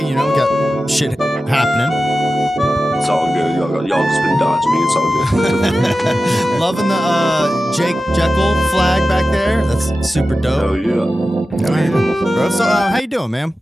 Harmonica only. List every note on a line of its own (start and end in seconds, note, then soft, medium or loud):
0.17 0.81 C#5 loud
1.20 1.35 D5 medium
1.55 1.86 F5 medium
1.90 2.54 F#5 medium
2.59 2.96 D5 medium
2.94 3.62 F#5 medium
3.91 3.99 G#5 medium
3.98 4.34 A5 medium
4.32 4.65 A#5 medium
4.66 5.30 C6 loud
5.36 5.66 A#4 medium
5.71 6.68 B4 loud
6.75 7.05 C5 medium
7.09 7.44 C5 medium
7.43 7.75 D5 medium
7.78 10.13 C5 loud
11.91 12.23 G4 medium
12.25 12.61 A#4 medium
12.60 12.81 F5 medium
12.79 12.92 G5 medium
12.94 13.00 G5 medium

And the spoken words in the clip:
You know, we got shit happening. It's all good. Y'all got y'all just been dodging me. It's all good. Loving the uh, Jake Jekyll flag back there. That's super dope, Hell yeah. Oh yeah. bro. So, um, how you doing, man?